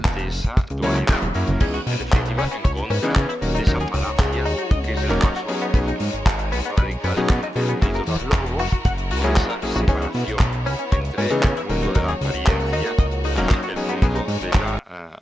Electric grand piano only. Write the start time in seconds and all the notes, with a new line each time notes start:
0.83 F#3 A#3 C#4 E4 C#5
1.09 F#3 A#3 C#4 E4 G#4
1.35 F#3 A#3 C#4 E4 A#4
1.61 E3 B3 C#4 D#4 G#4
3.03 E3 B3 C#4 D#4 G#4
3.41 F#3 A#3 C#4 D#4 A#4
3.67 F#3 A#3 C#4 D#4 A#4
5.09 F#3 A#3 C#4 D#4 A#4
5.48 F#3 B3 C#4 D#4 G#4
5.74 F#3 B3 C#4 D#4 G#4
7.16 F#3 B3 C#4 D#4 G#4
7.55 F#3 B3 C#4 D#4 G#4
7.81 F#3 A#3 C#4 E4 G#4
9.24 F#3 A#3 C#4 E4 G#4
9.62 F#3 A#3 C#4 E4 G#4
9.88 E3 B3 C#4 D#4 G#4
11.30 E3 B3 C#4 D#4 G#4
11.69 F#3 A#3 C#4 D#4 A#4
11.95 F#3 A#3 C#4 D#4 A#4
13.37 F#3 A#3 C#4 D#4 A#4
13.76 F#3 B3 C#4 D#4 G#4
14.02 F#3 B3 C#4 D#4 G#4